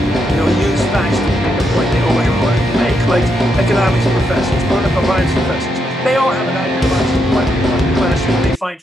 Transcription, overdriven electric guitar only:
0.00 0.13 G2 medium
0.00 0.12 D3 medium
0.00 0.11 G3 medium
0.00 0.12 A#3 medium
0.00 0.11 D4 medium
0.11 0.26 G2 medium
0.11 0.27 D3 medium
0.11 0.27 G3 medium
0.11 0.28 A#3 medium
0.11 0.29 D4 medium
0.28 0.59 G2 medium
0.28 0.59 D3 loud
0.28 0.60 G3 medium
0.28 0.61 A#3 loud
0.28 0.61 D4 loud
0.60 0.77 G2 medium
0.60 0.77 D3 medium
0.60 0.76 G3 medium
0.60 0.76 A#3 medium
0.60 0.76 D4 medium
0.77 0.93 G2 medium
0.77 0.93 D3 medium
0.77 0.94 G3 medium
0.77 0.95 A#3 medium
0.77 0.95 D4 medium
0.94 1.25 G2 medium
0.94 1.26 D3 medium
0.94 1.27 G3 medium
0.94 1.28 A#3 loud
0.94 1.29 D4 loud
1.27 1.44 G2 medium
1.27 1.44 D3 medium
1.27 1.43 G3 medium
1.27 1.44 A#3 medium
1.27 1.43 D4 medium
1.43 1.60 G2 medium
1.43 1.59 D3 medium
1.43 1.59 G3 medium
1.43 1.60 A#3 medium
1.43 1.61 D4 medium
1.59 1.92 A#2 medium
1.59 1.92 F3 medium
1.59 1.93 A#3 medium
1.59 1.93 D4 medium
1.92 2.08 A#2 medium
1.92 2.07 F3 medium
1.92 2.07 A#3 medium
1.92 2.06 D4 medium
2.07 2.22 A#2 medium
2.07 2.23 F3 medium
2.07 2.23 A#3 medium
2.07 2.24 D4 medium
2.23 2.55 A#2 medium
2.23 2.56 F3 medium
2.23 2.56 A#3 medium
2.23 2.56 D4 loud
2.56 2.71 A#2 medium
2.56 2.72 F3 medium
2.56 2.70 A#3 medium
2.56 2.70 D4 medium
2.72 2.86 A#2 medium
2.72 2.88 F3 medium
2.72 2.88 A#3 medium
2.72 2.88 D4 medium
2.88 3.19 A#2 medium
2.88 3.21 F3 loud
2.88 3.21 A#3 medium
2.88 3.21 D4 loud
3.21 3.37 A#2 medium
3.21 3.37 F3 medium
3.21 3.36 A#3 medium
3.21 3.35 D4 medium
3.37 3.51 A#2 medium
3.37 3.53 F3 medium
3.37 3.53 A#3 medium
3.37 3.54 D4 medium
3.53 3.85 A#2 medium
3.53 3.86 F3 medium
3.53 3.86 A#3 medium
3.53 3.86 D4 medium
3.86 4.02 A#2 medium
3.86 4.02 F3 medium
3.86 4.01 A#3 medium
3.86 4.00 D4 medium
4.01 4.19 A#2 medium
4.01 4.20 F3 medium
4.01 4.18 A#3 medium
4.01 4.18 D4 medium
4.19 4.51 F2 medium
4.19 4.51 C3 medium
4.19 4.53 F3 medium
4.19 4.53 A3 loud
4.19 4.54 C4 loud
4.52 4.70 F2 medium
4.52 4.68 C3 medium
4.52 4.69 F3 medium
4.52 4.68 A3 medium
4.52 4.68 C4 medium
4.68 4.84 F2 medium
4.68 4.84 C3 medium
4.68 4.85 F3 medium
4.68 4.86 A3 medium
4.68 4.86 C4 medium
4.84 5.17 F2 medium
4.84 5.18 C3 medium
4.84 5.19 F3 medium
4.84 5.19 A3 medium
4.84 5.19 C4 loud
5.18 5.36 F2 medium
5.18 5.34 C3 medium
5.18 5.35 F3 medium
5.18 5.34 A3 loud
5.18 5.34 C4 medium
5.34 5.49 F2 medium
5.34 5.50 C3 medium
5.34 5.50 F3 medium
5.34 5.51 A3 medium
5.34 5.51 C4 medium
5.50 5.81 F2 medium
5.50 5.82 C3 loud
5.50 5.83 F3 medium
5.50 5.83 A3 medium
5.50 5.84 C4 loud
5.83 6.00 F2 medium
5.83 5.99 C3 medium
5.83 5.99 F3 medium
5.83 5.99 A3 medium
5.83 5.98 C4 medium
5.99 6.14 F2 medium
5.99 6.15 C3 medium
5.99 6.16 F3 medium
5.99 6.16 A3 medium
5.99 6.17 C4 medium
6.16 6.46 F2 medium
6.16 6.47 C3 medium
6.16 6.47 F3 medium
6.16 6.48 A3 loud
6.16 6.48 C4 loud
6.47 6.64 F2 medium
6.47 6.64 C3 medium
6.47 6.64 F3 medium
6.47 6.62 A3 medium
6.47 6.62 C4 medium
6.63 6.78 F2 medium
6.63 6.79 C3 medium
6.63 6.80 F3 medium
6.63 6.80 A3 medium
6.63 6.80 C4 medium
6.79 7.44 F2 medium
6.79 7.45 C3 medium
6.79 7.48 F3 medium
6.79 7.48 A3 medium
6.79 7.46 C4 loud
7.46 8.09 F2 medium
7.46 8.11 C3 medium
7.46 8.12 F3 medium
7.46 8.13 A3 medium
7.46 8.12 C4 medium
8.11 8.56 F2 loud
8.11 8.56 C3 medium
8.11 8.56 F3 loud
8.11 8.56 A3 loud
8.11 8.56 C4 loud

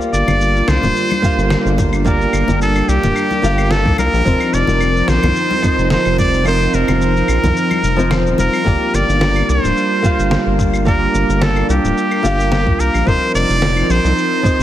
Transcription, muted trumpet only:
0.13 0.70 D5 loud
0.68 1.78 C5 loud
2.06 2.57 A#4 loud
2.61 2.90 A4 loud
2.89 3.73 G4 loud
3.71 3.99 A4 loud
3.99 4.55 A#4 loud
4.54 5.11 D5 loud
5.09 5.91 C5 loud
5.92 6.17 C5 loud
6.19 6.44 D5 loud
6.47 6.76 C5 loud
6.74 8.23 A#4 loud
8.40 8.96 A#4 loud
8.95 9.51 D5 loud
9.50 10.59 C5 loud
10.87 11.44 A#4 loud
11.42 11.69 A4 medium
11.70 12.82 G4 loud
12.80 13.09 A#4 loud
13.08 13.35 C5 loud
13.35 13.92 D5 loud
13.91 14.63 C5 loud

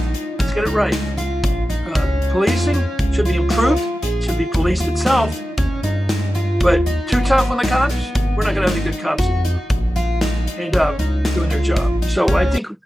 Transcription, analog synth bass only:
0.00 0.15 A#1 medium
0.40 0.50 A#1 loud
0.66 1.45 C#2 medium
1.44 1.83 A#1 medium
1.95 2.35 C#2 loud
2.47 2.86 F2 medium
2.99 3.77 C#2 medium
4.03 4.42 A#1 loud
4.54 5.32 D#2 medium
5.58 5.68 D#2 loud
5.83 6.62 G2 medium
6.61 7.00 D#2 medium
7.12 7.51 G#1 medium
7.64 8.03 B1 medium
8.15 8.93 G#1 loud
9.18 9.57 F2 medium
9.70 10.48 A#1 medium
10.73 10.83 A#1 medium
10.99 11.78 C#2 medium
11.76 12.15 A#1 medium
12.28 12.58 C#2 medium

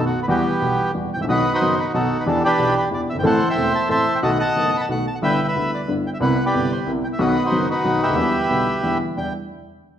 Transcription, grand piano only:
0.28 0.42 E2 medium
0.28 0.42 E3 medium
0.28 0.42 G3 medium
0.28 0.42 B3 medium
0.28 0.42 F#4 medium
0.61 0.76 B1 soft
0.61 0.75 B2 soft
0.61 0.75 E3 soft
0.61 0.75 G3 soft
0.61 0.76 B3 soft
0.61 0.76 F#4 soft
0.95 1.09 E2 soft
0.95 1.09 E3 soft
0.95 1.09 G3 soft
0.95 1.09 B3 soft
0.95 1.09 F#4 soft
1.16 1.20 G#1 soft
1.21 1.24 A1 soft
1.21 1.28 A#1 medium
1.28 1.42 B1 medium
1.28 1.42 B2 medium
1.28 1.42 D#3 medium
1.28 1.42 F#3 soft
1.28 1.42 B3 medium
1.28 1.42 F#4 medium
1.61 1.75 F#1 soft
1.61 1.75 F#2 soft
1.61 1.75 D#3 soft
1.61 1.75 F#3 soft
1.61 1.75 B3 soft
1.61 1.75 F#4 soft
1.94 2.08 B1 soft
1.94 2.08 B2 soft
1.94 2.07 D#3 soft
1.94 2.08 F#3 soft
1.94 2.08 B3 soft
1.94 2.08 F#4 soft
2.26 2.40 E2 medium
2.26 2.40 E3 medium
2.26 2.40 B3 medium
2.26 2.40 D4 medium
2.26 2.40 G4 medium
2.59 2.73 B1 soft
2.59 2.73 B2 soft
2.59 2.73 E3 soft
2.59 2.72 B3 soft
2.59 2.73 D4 soft
2.59 2.73 G4 soft
2.91 3.05 E2 soft
2.91 3.05 E3 soft
2.91 3.05 B3 soft
2.91 3.05 D4 soft
2.91 3.05 G4 soft
3.12 3.16 F#1 soft
3.12 3.20 G1 soft
3.20 3.24 G#1 medium
3.20 3.38 A1 medium
3.20 3.38 A2 medium
3.20 3.37 E3 medium
3.20 3.38 A3 medium
3.20 3.38 C4 medium
3.20 3.38 A4 medium
3.56 3.71 E1 soft
3.56 3.71 E2 soft
3.56 3.70 E3 soft
3.56 3.71 A3 soft
3.56 3.71 C4 soft
3.56 3.71 A4 soft
3.89 4.03 A1 soft
3.89 4.03 A2 soft
3.89 4.03 E3 soft
3.89 4.03 A3 soft
3.89 4.03 C4 soft
3.89 4.03 A4 soft
4.23 4.37 B1 medium
4.23 4.37 B2 medium
4.23 4.36 D#3 medium
4.23 4.37 A3 medium
4.23 4.37 B3 medium
4.23 4.37 F#4 medium
4.56 4.70 F#1 soft
4.56 4.70 F#2 soft
4.56 4.70 D#3 soft
4.56 4.70 A3 soft
4.56 4.70 B3 soft
4.56 4.70 F#4 soft
4.89 5.03 B1 soft
4.89 5.03 B2 soft
4.89 5.03 D#3 soft
4.89 5.03 A3 soft
4.89 5.03 B3 soft
4.89 5.03 F#4 soft
5.22 5.36 G1 medium
5.22 5.36 G2 medium
5.22 5.36 D3 medium
5.22 5.36 G3 medium
5.22 5.36 B3 soft
5.22 5.36 E4 medium
5.55 5.69 D2 soft
5.55 5.69 D3 soft
5.55 5.69 G3 soft
5.55 5.69 B3 soft
5.55 5.69 E4 soft
5.88 6.02 G1 soft
5.88 6.02 G2 soft
5.88 6.02 D3 soft
5.88 6.02 G3 soft
5.88 6.02 B3 soft
5.88 6.02 E4 soft
6.20 6.35 C2 medium
6.20 6.35 C3 medium
6.20 6.35 G3 medium
6.20 6.35 B3 soft
6.20 6.35 E4 medium
6.54 6.68 G1 soft
6.54 6.68 G2 soft
6.54 6.68 C3 soft
6.54 6.68 G3 soft
6.54 6.68 B3 soft
6.54 6.68 E4 soft
6.86 7.01 C2 soft
6.86 7.01 C3 soft
6.86 7.01 G3 soft
6.86 7.01 B3 soft
6.86 7.01 E4 soft
7.19 7.33 B1 medium
7.19 7.33 B2 medium
7.19 7.33 D#3 medium
7.19 7.33 F#3 medium
7.19 7.33 B3 medium
7.19 7.33 F#4 medium
7.51 7.66 F#1 soft
7.51 7.66 F#2 soft
7.51 7.66 D#3 soft
7.51 7.66 F#3 soft
7.51 7.66 B3 soft
7.51 7.66 F#4 soft
7.84 7.99 B1 soft
7.84 7.99 B2 soft
7.84 7.98 D#3 soft
7.84 7.99 F#3 soft
7.84 7.99 B3 soft
7.84 7.99 F#4 soft
8.06 8.10 C#2 soft
8.06 8.14 D2 soft
8.13 8.17 D#2 medium
8.13 8.31 E2 medium
8.13 8.30 D3 medium
8.13 8.31 E3 medium
8.13 8.31 G3 medium
8.13 8.31 B3 medium
8.13 8.31 E4 medium
8.50 8.64 B1 soft
8.50 8.64 B2 soft
8.50 8.64 D3 soft
8.50 8.64 G3 soft
8.50 8.64 B3 soft
8.50 8.64 E4 soft
8.83 8.98 E2 soft
8.83 8.98 D3 soft
8.83 8.98 E3 soft
8.83 8.98 G3 soft
8.83 8.98 B3 soft
8.83 8.98 E4 soft
9.17 9.31 E2 soft
9.17 9.31 G3 soft
9.17 9.31 D4 soft
9.17 9.31 E4 soft

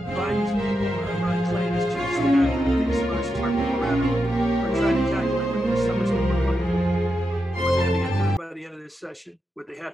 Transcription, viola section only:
0.07 0.31 G#4 soft
0.07 0.30 C5 soft
0.32 0.55 G#4 soft
0.32 0.54 C5 soft
0.55 0.78 A#4 soft
0.55 0.78 C5 soft
0.79 1.03 A#4 soft
0.79 1.02 C5 soft
1.04 1.25 G#4 soft
1.04 1.25 C5 soft
1.26 1.48 G#4 soft
1.26 1.48 C5 soft
1.49 1.72 G#4 soft
1.49 1.72 C5 soft
1.73 1.96 G#4 soft
1.73 1.96 C5 soft
1.96 2.19 F4 soft
1.96 2.18 C#5 soft
2.20 2.42 F4 soft
2.20 2.42 C#5 soft
2.43 2.64 F4 medium
2.43 2.64 A4 medium
2.65 2.87 F4 medium
2.65 2.88 A4 medium
2.88 3.09 F4 medium
2.88 3.09 A#4 medium
3.10 3.33 F4 soft
3.10 3.33 A#4 soft
3.34 3.55 F4 medium
3.34 3.55 A#4 medium
3.56 3.78 F4 medium
3.56 3.79 A#4 medium
3.79 4.22 F4 medium
3.79 4.22 A#4 soft
4.25 4.70 G4 medium
4.25 4.71 A#4 medium
4.72 5.18 G4 medium
5.19 5.63 D#4 soft
5.19 5.64 G#4 soft
5.64 6.08 F4 medium
5.64 6.08 A#4 soft
6.11 6.59 G4 soft
6.11 6.59 A#4 soft
6.59 7.02 F4 soft
6.59 7.03 G#4 soft
7.09 7.31 G#4 medium
7.32 7.56 G4 soft
7.56 7.64 A3 soft
7.56 7.64 F4 soft
7.80 7.88 A3 soft
7.80 7.88 F4 soft
8.04 8.12 C4 soft
8.04 8.12 E4 soft
8.27 8.36 C4 soft
8.27 8.35 E4 soft

